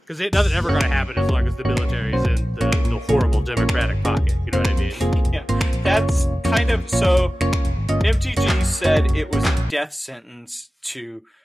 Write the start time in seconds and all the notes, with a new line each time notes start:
0.33 F#1, kick, crash
0.69 F#1 A#3 C#4 F#4 C#5
0.81 finger snap, kick
0.93 F#2
1.17 F#1 A#3 C#4 F#4 C#5
1.29 kick
1.41 F#1
1.65 G#1 A#3 C#4 F#4 C#5
1.77 finger snap, kick
1.89 A#1
2.01 C2
2.13 B1 A#3 C#4 F#4 C5
2.25 kick
2.37 closed hi-hat
2.61 A#1 A#3 C#4 F4 C#5, closed hi-hat
2.72 finger snap, kick
2.85 A#2, closed hi-hat
3.09 A#1 A#3 C#4 F4 G#4, closed hi-hat
3.21 kick
3.33 C#2, closed hi-hat
3.57 A#1 A#3 C#4 F4 C#5, closed hi-hat
3.69 finger snap, kick
3.81 A#1, closed hi-hat
3.93 G1
4.05 F#1 A#3 C#4 F4 G#4, closed hi-hat
4.17 F1, kick
4.29 closed hi-hat
4.53 F1 A#3 C4 F4 C5, closed hi-hat
4.65 finger snap, kick
4.77 F2, closed hi-hat
5.01 F1 A#3 C4 F4 G#4, closed hi-hat
5.13 kick
5.25 F1, closed hi-hat
5.49 G#1 A#3 C4 F4 C5, closed hi-hat
5.61 finger snap, kick
5.73 A#1, closed hi-hat
5.85 F1 A#3 C#4 F4 C#5
5.97 F#1, closed hi-hat
6.09 kick
6.21 closed hi-hat
6.45 F2 A#3 C#4 F4 C#5, closed hi-hat
6.57 finger snap, muted picked electric bass stroke, kick
6.69 F2, closed hi-hat
6.93 A#1 A#3 C#4 F4 C#5, closed hi-hat
7.05 kick
7.17 F1, closed hi-hat
7.41 F1 A#3 C#4 F4 C#5, finger snap, closed hi-hat
7.53 finger snap, kick
7.65 F1, closed hi-hat
7.77 G#1
7.89 G1 A#3 C#4 F4 D#5, closed hi-hat
8.01 kick
8.13 closed hi-hat
8.37 F#1 A#3 C#4 F#4 C#5, closed hi-hat
8.48 kick, snare, clap
8.61 F#2, closed hi-hat
8.84 F#1 A#3 C#4 F#4 C#5, closed hi-hat
8.97 kick
9.09 F#1, closed hi-hat
9.33 G#1 A#3 C#4 F#4 C#5, closed hi-hat
9.45 kick, snare, clap
9.57 A#1, closed hi-hat